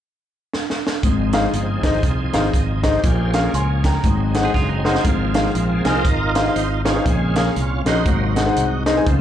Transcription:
0.53 snare
0.70 snare
0.87 snare
1.03 fingered electric bass G#1, grand piano G#2, tonewheel organ F3 C4 D#4 G#4, kick, closed hi-hat
1.33 grand piano D#4 G#4 C5 F5, snare, closed hi-hat
1.54 fingered electric bass G1, closed hi-hat
1.83 fingered electric bass G#1, grand piano D#4 G#4 C5 D#5, kick, snare, closed hi-hat
2.03 fingered electric bass C2, kick, closed hi-hat
2.33 fingered electric bass G#1, grand piano D#4 G#4 C5 F5, snare, closed hi-hat
2.53 fingered electric bass G#1, tonewheel organ D#5 G#5, kick, closed hi-hat
2.83 grand piano D#4 G#4 C5 D#5, tonewheel organ G4 C5, kick, snare, closed hi-hat
3.04 fingered electric bass A#1, grand piano A#2, tonewheel organ F3 A#3 C#4 G#4, kick, closed hi-hat
3.34 grand piano C#4 G#4 A#4 F5, snare, closed hi-hat
3.54 fingered electric bass C#2, grand piano G#5 C6, closed hi-hat
3.84 grand piano G5 A#5, kick, snare, closed hi-hat
4.04 fingered electric bass G#1, grand piano G#2, tonewheel organ F#3 C4 D#4 G#4, kick, closed hi-hat
4.35 grand piano D#4 G#4 C5 F#5, snare, closed hi-hat
4.45 clean electric guitar G#4
4.54 fingered electric bass F#1, clean electric guitar F4, kick, snare
4.69 clean electric guitar D#4
4.84 tonewheel organ C4 F4 G#4, grand piano D#4 G#4 C5 F#5, snare
4.95 snare
5.04 fingered electric bass G#1, grand piano G#2, tonewheel organ F3 A#3 C4, kick, closed hi-hat
5.34 grand piano D#4 G#4 C5 F5, snare, closed hi-hat
5.55 fingered electric bass A#1, closed hi-hat
5.84 fingered electric bass C2, tonewheel organ F3 A#3 C4 D#4 F4 A#4, grand piano D#4 G#4 C5 G#5, snare, closed hi-hat
6.05 fingered electric bass G#1, kick, closed hi-hat
6.35 grand piano D#4 G#4 C5 F5, snare, closed hi-hat
6.45 grand piano D#4 G#4 C5 F5
6.56 fingered electric bass G#1, tonewheel organ C5, closed hi-hat
6.85 tonewheel organ C#4 F4 G#4, grand piano D#4 G#4 C5 F5, snare, closed hi-hat
6.95 grand piano D#4 G#4 C5 F5
7.05 fingered electric bass A#1, grand piano A#2, tonewheel organ C#3 G#3 C4, kick, closed hi-hat
7.35 grand piano C#4 G#4 A#4 F5, snare, closed hi-hat
7.56 fingered electric bass C2, closed hi-hat
7.85 fingered electric bass A#1, grand piano C#4 G#4 A#4 D#5, tonewheel organ D#4 F#4 C5, snare, closed hi-hat
8.06 fingered electric bass G#1, grand piano G#2, tonewheel organ C3 F#3 A#3, kick, closed hi-hat
8.36 grand piano D#4 G#4 C5 F#5, snare, closed hi-hat
8.46 grand piano D#4 G#4 C5 F#5
8.56 fingered electric bass C2, closed hi-hat
8.86 grand piano D#4 G#4 C5 D#5, snare, closed hi-hat
8.97 grand piano D#4 G#4 C5 G#5
9.06 fingered electric bass C#2, grand piano C#3, tonewheel organ D#3 F3 C4, kick, closed hi-hat

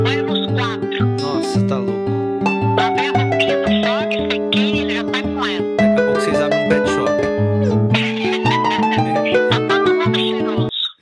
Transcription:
Already playing: steel-string acoustic guitar A2 G3 C#4 G4, resonator guitar played with a steel bar A4
0.28 steel-string acoustic guitar G3
0.48 steel-string acoustic guitar A2 C#4
0.82 steel-string acoustic guitar G4
1.00 steel-string acoustic guitar A2 B3
1.18 steel-string acoustic guitar C#4
1.34 steel-string acoustic guitar E4
1.43 steel-string acoustic guitar G4
1.54 steel-string acoustic guitar A2 G3
1.88 steel-string acoustic guitar G4
2.06 steel-string acoustic guitar A2 C#4
2.41 steel-string acoustic guitar G3
2.46 resonator guitar played with a steel bar A5
2.61 steel-string acoustic guitar A2 C#4
2.79 resonator guitar played with a steel bar F#5
2.95 steel-string acoustic guitar G4, resonator guitar played with a steel bar A5
3.14 steel-string acoustic guitar A2 C#4, resonator guitar played with a steel bar F#5
3.32 resonator guitar played with a steel bar E5
3.48 steel-string acoustic guitar G4, resonator guitar played with a steel bar C#5
3.66 steel-string acoustic guitar E2 G#3, resonator guitar played with a steel bar E5
3.83 resonator guitar played with a steel bar E5
4.00 steel-string acoustic guitar G#4
4.19 steel-string acoustic guitar E2 D4
4.54 steel-string acoustic guitar G#3
4.73 steel-string acoustic guitar E2 D4
5.08 steel-string acoustic guitar G#4
5.24 steel-string acoustic guitar E2 D4
5.59 steel-string acoustic guitar G#4
5.78 steel-string acoustic guitar E2 G#3, resonator guitar played with a steel bar E5
5.98 resonator guitar played with a steel bar B4
6.12 resonator guitar played with a steel bar G4, steel-string acoustic guitar G#4
6.30 steel-string acoustic guitar E2 D4, resonator guitar played with a steel bar D5
6.51 resonator guitar played with a steel bar E5
6.66 steel-string acoustic guitar G#3
6.70 resonator guitar played with a steel bar B4
6.84 steel-string acoustic guitar E2 D4, resonator guitar played with a steel bar G4
7.06 resonator guitar played with a steel bar D5
7.18 steel-string acoustic guitar G#4
7.23 resonator guitar played with a steel bar D5
7.38 steel-string acoustic guitar G#2
7.70 steel-string acoustic guitar A2
7.90 steel-string acoustic guitar B2 A3
8.24 steel-string acoustic guitar F#4
8.44 steel-string acoustic guitar B2 D#4, resonator guitar played with a steel bar B5
8.64 resonator guitar played with a steel bar A#5
8.78 steel-string acoustic guitar A3
8.83 resonator guitar played with a steel bar A5
8.96 steel-string acoustic guitar B2 D#4, resonator guitar played with a steel bar G5
9.16 resonator guitar played with a steel bar D5
9.32 steel-string acoustic guitar F#4, resonator guitar played with a steel bar B4
9.50 steel-string acoustic guitar B2 D#4, resonator guitar played with a steel bar A4
9.69 resonator guitar played with a steel bar G4
9.85 steel-string acoustic guitar F#4, resonator guitar played with a steel bar F#4
10.05 steel-string acoustic guitar B2 A3
10.40 steel-string acoustic guitar D#4
10.57 steel-string acoustic guitar B2 D#4

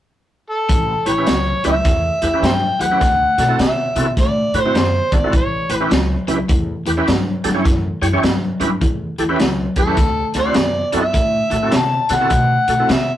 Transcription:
0.50 harmonica A4
0.69 upright bass A1, overdriven electric guitar A2 E3, kick, closed hi-hat
1.06 upright bass A1, overdriven electric guitar A2 E3, tonewheel organ G4 B4, harmonica C#5, closed hi-hat
1.18 tonewheel organ C#4 E4 G4 B4
1.27 upright bass C#2, overdriven electric guitar A2 F#3, snare, closed hi-hat
1.64 upright bass C#2, overdriven electric guitar A2 F#3, tonewheel organ C#4 E4 G4 B4, harmonica E5, closed hi-hat
1.85 upright bass E2, overdriven electric guitar A2 E3, kick, snare, closed hi-hat
2.22 upright bass E2, overdriven electric guitar A2 E3, tonewheel organ G4 B4, closed hi-hat
2.33 tonewheel organ C#4 E4 G4 B4
2.42 upright bass G2, overdriven electric guitar A2 F#3, harmonica C5 E5 G5, snare, closed hi-hat
2.79 upright bass E2, overdriven electric guitar A2 F#3, tonewheel organ G4 B4, harmonica F#5, closed hi-hat
2.91 tonewheel organ C#4 E4 G4 B4
3.01 upright bass D2, overdriven electric guitar D3 A3, kick, snare, closed hi-hat
3.38 upright bass B2, overdriven electric guitar D3 A3, tonewheel organ F#4 A4, snare, closed hi-hat
3.48 tonewheel organ C4 E4 F#4 A4
3.59 upright bass C3, overdriven electric guitar D3 B3, harmonica E5, snare, closed hi-hat
3.96 upright bass C3, overdriven electric guitar D3 B3, tonewheel organ C4 E4 F#4 A4, closed hi-hat
4.17 upright bass A2, overdriven electric guitar D3 A3, harmonica D5, kick, snare, closed hi-hat
4.54 upright bass A2, overdriven electric guitar D3 A3, tonewheel organ F#4 B4, closed hi-hat
4.61 harmonica C5
4.65 tonewheel organ C4 E4 F#4 C5
4.74 upright bass F#2, overdriven electric guitar D3 B3, harmonica C5, snare, closed hi-hat
5.12 upright bass G#1, overdriven electric guitar D3 B3, tonewheel organ F#4 A4, harmonica D5, kick, closed hi-hat
5.24 tonewheel organ C4 E4 F#4 A4
5.33 upright bass A1, overdriven electric guitar A2 E3, harmonica C#5, kick, closed hi-hat
5.69 upright bass A1, overdriven electric guitar A2 E3, tonewheel organ G4 B4, closed hi-hat
5.77 tonewheel organ C#4 E4 G4 B4, harmonica B4
5.90 upright bass C#2, overdriven electric guitar A2 F#3, snare, closed hi-hat
6.27 upright bass C#2, overdriven electric guitar A2 F#3, tonewheel organ C#4 E4 G4 B4, closed hi-hat
6.48 upright bass E2, overdriven electric guitar A2 E3, kick, closed hi-hat
6.86 upright bass E2, overdriven electric guitar A2 E3, tonewheel organ G4 B4, closed hi-hat
6.97 tonewheel organ C#4 E4 G4 B4
7.07 upright bass G2, overdriven electric guitar A2 F#3, snare, closed hi-hat
7.44 upright bass G2, overdriven electric guitar A2 F#3, tonewheel organ G4 A4, snare, closed hi-hat
7.54 tonewheel organ C#4 E4 G4 C#5
7.65 upright bass F#2, overdriven electric guitar A2 E3, kick, snare, closed hi-hat
8.02 upright bass F#2, overdriven electric guitar A2 E3, tonewheel organ G4 C#5, closed hi-hat
8.13 tonewheel organ C#4 E4 G4 C#5
8.23 upright bass G2, overdriven electric guitar A2 F#3, snare, closed hi-hat
8.60 upright bass G2, overdriven electric guitar A2 F#3, tonewheel organ C#4 E4 G4 B4, closed hi-hat
8.81 upright bass E2, overdriven electric guitar A2 E3, kick, closed hi-hat
9.18 upright bass E2, overdriven electric guitar A2 E3, tonewheel organ G4 A4, closed hi-hat
9.29 tonewheel organ C#4 E4 G4 B4
9.40 upright bass C#2, overdriven electric guitar A2 F#3, snare, closed hi-hat
9.76 upright bass E2, overdriven electric guitar A2 F#3, tonewheel organ G4 B4, harmonica A4, kick, closed hi-hat
9.87 tonewheel organ C#4 E4 G4 B4
9.97 upright bass D2, overdriven electric guitar D3 A3, kick, snare, closed hi-hat
10.34 upright bass D2, overdriven electric guitar D3 A3, tonewheel organ F#4 A4, snare, closed hi-hat
10.39 harmonica D5
10.46 tonewheel organ C4 E4 F#4 C5
10.54 upright bass F#2, overdriven electric guitar D3 B3, snare, closed hi-hat
10.92 upright bass F#2, overdriven electric guitar D3 B3, tonewheel organ C4 E4 F#4 A4, closed hi-hat
10.97 harmonica E5
11.13 upright bass A2, overdriven electric guitar D3 A3, kick, closed hi-hat
11.50 upright bass A2, overdriven electric guitar D3 A3, tonewheel organ F#4 A4, closed hi-hat
11.63 tonewheel organ C4 E4 F#4 A4
11.71 upright bass C3, overdriven electric guitar D3 B3, snare, closed hi-hat
11.77 harmonica A5
12.09 upright bass C3, overdriven electric guitar D3 B3, tonewheel organ F#4 A4, snare, closed hi-hat
12.13 harmonica F#5
12.20 tonewheel organ C4 E4 F#4 A4
12.30 upright bass B2, overdriven electric guitar D3 A3, kick, closed hi-hat
12.68 upright bass B2, overdriven electric guitar D3 A3, tonewheel organ F#4 A4, closed hi-hat
12.80 tonewheel organ C4 E4 F#4 A4
12.89 upright bass C3, overdriven electric guitar D3 B3, harmonica E5, snare, closed hi-hat

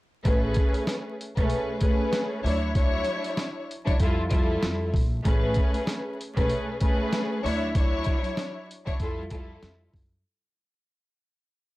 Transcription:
0.25 upright bass A1, string section A3 C#4 G#4 B4, kick, closed hi-hat
0.54 kick, closed hi-hat
0.74 closed hi-hat
0.87 snare, closed hi-hat
1.21 closed hi-hat
1.36 upright bass B1, string section A3 C#4 G#4 B4, kick, closed hi-hat
1.50 closed hi-hat
1.80 string section A3 C#4 G#4 B4, kick, closed hi-hat
2.13 snare, closed hi-hat
2.43 upright bass D2, string section F#3 D4 E4 C#5, open hi-hat
2.75 string section F#3 D4 E4 C#5, kick, closed hi-hat
3.04 closed hi-hat
3.24 closed hi-hat
3.37 snare, closed hi-hat
3.71 closed hi-hat
3.85 upright bass C#2, string section F#3 D4 E4 C#5, kick, closed hi-hat
3.99 upright bass F2, string section G3 E4 F4 A4, kick, closed hi-hat
4.30 string section G3 E4 F4 A4, kick, closed hi-hat
4.63 upright bass F2, snare, closed hi-hat
4.94 upright bass A#1, kick, open hi-hat
5.24 upright bass A1, string section A3 C#4 G#4 B4, kick, closed hi-hat
5.54 kick, closed hi-hat
5.74 closed hi-hat
5.87 snare, closed hi-hat
6.21 closed hi-hat
6.36 upright bass B1, string section A3 C#4 G#4 B4, kick, closed hi-hat
6.49 closed hi-hat
6.79 string section A3 C#4 G#4 B4, kick, closed hi-hat
7.13 snare, closed hi-hat
7.43 upright bass D2, string section F#3 D4 E4 C#5, open hi-hat
7.75 string section F#3 D4 E4 C#5, kick, closed hi-hat
8.04 kick, closed hi-hat
8.24 closed hi-hat
8.37 snare, closed hi-hat
8.71 closed hi-hat
8.85 upright bass C#2, string section F#3 D4 E4 C#5, kick, closed hi-hat
8.99 upright bass F2, string section G3 E4 F4 A4, kick, closed hi-hat
9.30 string section G3 E4 F4 A4, kick, closed hi-hat
9.63 upright bass F2, snare, closed hi-hat
9.94 upright bass F#2, kick, open hi-hat

